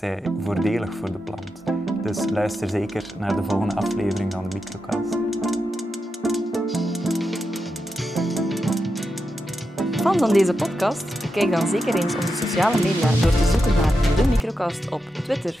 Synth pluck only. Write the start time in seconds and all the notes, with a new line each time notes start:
0.25 F3 A3 C4 E4
0.55 F3 A3 C4 E4
1.67 F3 A3 C4 E4
1.87 G3 A3 C4 E4
2.17 G3 A3 C4
2.21 E4
3.29 G3 A3 C4 E4
3.49 G3 A#3 D4 F4
3.79 G3 A#3 D4
3.83 F4
4.91 A3 A#3 D4 F4
5.11 A3 A#3 D4 F4
5.42 A3 A#3 D4 F4
6.23 A3 A#3 D4 F4
6.53 A3 A#3 D4 A4
6.73 F3 A3 C4 E4
7.04 F3 A3 C4 E4
8.15 F3 A3 C4 E4
8.36 G3 A3 C4 E4
8.66 G3 A3 C4 E4
9.78 G3 A3 C4 E4
9.98 G3 A#3 D4 F4
10.28 G3 A#3 D4 F4
11.40 A3 A#3 D4 F4
11.60 A3 A#3 D4 F4
11.90 A3 A#3 D4 F4
12.72 A3 A#3 D4 F4
13.02 A3 A#3 D4 A4